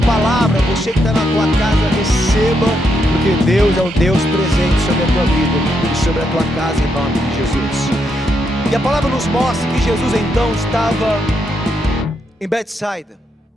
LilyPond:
<<
  \new Staff \with { instrumentName = "Distorted electric guitar" } { \clef bass \time 4/4 \key ees \phrygian \tempo 4 = 160 <ees, bes, ees>4 <ees, bes,>8 <ges, des ges>8 r8 <ees, bes,>8 <ees bes ees'>4 | <des aes des'>8 <aes, ees aes>8 <ees, bes, ees>8 <ces ges ces'>8 <ees, bes, ees>4 <f, c f>8 <ees, bes, ees>8 | <ees, bes, ees>4 <ees, bes,>8 <ges, des ges>8 r8 <ees, bes,>8 <ees bes ees'>4 | <des aes des'>8 <aes, ees aes>8 <ees, bes, ees>8 <ces ges ces'>8 <ees, bes, ees>4 <f, c f>8 <ees, bes, ees>8 |
<ees, bes, ees>8 <ees, bes, ees>8 <ees, bes, ees>8 <ees, bes, ees>8 <ees, bes, ees>8 <ees, bes, ees>8 <ees, bes, ees>8 <ees, bes, ees>8 | <des aes des'>8 <des aes des'>8 <des aes des'>8 <des aes des'>8 <des aes des'>8 <des aes des'>8 <des aes des'>8 <des aes des'>8 | <e, b, e>8 <e, b, e>8 <e, b, e>8 <e, b, e>8 <e, b, e>8 <e, b, e>8 <e, b, e>8 <aes, ees aes>8 | <aes, ees aes>8 <aes, ees aes>8 <aes, ees aes>8 <aes, ees aes>8 <aes, ees aes>8 <aes, ees aes>8 <aes, ees aes>8 <ees, bes, ees>8 |
r1 | }
  \new Staff \with { instrumentName = "Distorted electric guitar" } { \clef bass \time 4/4 \key ees \phrygian <ees, bes, ees>4 <ees, bes,>8 <ges, des ges>8 r8 <ees, bes,>8 <ees bes ees'>4 | <des aes des'>8 <aes, ees aes>8 <ees, bes, ees>8 <ces ges ces'>8 <ees, bes, ees>4 <f, c f>8 <ees, bes, ees>8 | <ees, bes, ees>4 <ees, bes,>8 <ges, des ges>8 r8 <ees, bes,>8 <ees bes ees'>4 | <des aes des'>8 <aes, ees aes>8 <ees, bes, ees>8 <ces ges ces'>8 <ees, bes, ees>4 <f, c f>8 <ees, bes, ees>8 |
<ees, bes, ees>8 <ees, bes, ees>8 <ees, bes, ees>8 <ees, bes, ees>8 <ees, bes, ees>8 <ees, bes, ees>8 <ees, bes, ees>8 <ees, bes, ees>8 | <des aes des'>8 <des aes des'>8 <des aes des'>8 <des aes des'>8 <des aes des'>8 <des aes des'>8 <des aes des'>8 <des aes des'>8 | <e, b, e>8 <e, b, e>8 <e, b, e>8 <e, b, e>8 <e, b, e>8 <e, b, e>8 <e, b, e>8 <aes, ees aes>8 | <aes, ees aes>8 <aes, ees aes>8 <aes, ees aes>8 <aes, ees aes>8 <aes, ees aes>8 <aes, ees aes>8 <aes, ees aes>8 <ees, bes, ees>8 |
r1 | }
  \new Staff \with { instrumentName = "Distorted electric guitar" } { \clef bass \time 4/4 \key ees \phrygian <ees, bes, ees>4 <ees, bes,>8 <ges, des ges>8 r8 <ees, bes,>8 <ees bes ees'>4 | <des aes des'>8 <aes, ees aes>8 <bes, ees>8 <ces ges ces'>8 <ees, bes, ees>4 <f, c f>8 <bes, ees>8 | <ees, bes, ees>4 <ees, bes,>8 <ges, des ges>8 r8 <ees, bes,>8 <ees bes ees'>4 | <des aes des'>8 <aes, ees aes>8 <ees, bes, ees>8 <ces ges ces'>8 <ees, bes, ees>4 <f, c f>8 <ees, bes, ees>8 |
r1 | r1 | r1 | r1 |
r1 | }
  \new Staff \with { instrumentName = "Fingered electric bass" } { \clef bass \time 4/4 \key ees \phrygian ees,,4 ees,,8 ges,,8 r8 ees,,8 ees,4 | des,8 aes,,8 ees,,8 ces,8 ees,,4 f,,8 ees,,8 | ees,,4 ees,,8 ges,,8 r8 ees,,8 ees,4 | des,8 aes,,8 ees,,8 ces,8 ees,,4 f,,8 ees,,8 |
ees,,8 ees,,8 ees,,8 ees,8 ees,,8 ees,,8 ees,,4 | des,8 des,8 des,8 des,8 des,8 des,8 des,8 des,8 | e,,8 e,,8 e,,8 e,8 e,,8 e,,8 e,,8 aes,,8 | aes,,8 aes,,8 aes,,8 aes,,8 aes,,8 aes,,8 aes,,8 ees,,8 |
r1 | }
  \new DrumStaff \with { instrumentName = "Drums" } \drummode { \time 4/4 <cymc bd>8 cymc8 <cymc sn>8 <cymc bd>8 cymc8 <cymc bd>8 <cymc sn>16 sn16 cymc16 sn16 | <cymc bd>8 <cymc bd>8 <cymc sn>8 <cymc bd>8 <cymc bd>8 cymc8 <cymc sn>16 sn16 <cymc bd>16 sn16 | <cymc bd>8 cymc8 <cymc sn>8 <cymc bd>8 cymc8 <cymc bd>8 <cymc sn>8 cymc16 sn16 | <cymc bd>8 <cymc bd>8 <cymc sn>8 <cymc bd>8 <cymc bd>8 cymc8 sn8 sn8 |
<bd cymr>8 cymr8 <cymr sn>8 cymr8 <bd cymr>8 cymr8 <cymr sn>8 cymr16 <bd sn>16 | <bd cymr>8 cymr8 <cymr sn>8 cymr8 <bd cymr>8 cymr8 <cymr sn>8 cymr16 <bd sn>16 | <bd cymr>8 cymr8 <cymr sn>8 cymr8 <bd cymr>8 cymr8 <cymr sn>8 <bd cymr>16 sn16 | cymr8 cymr8 <cymr sn>8 cymr8 <bd cymr>8 cymr8 <cymr sn>16 sn16 <cymc bd>8 |
r4 r4 r4 r4 | }
>>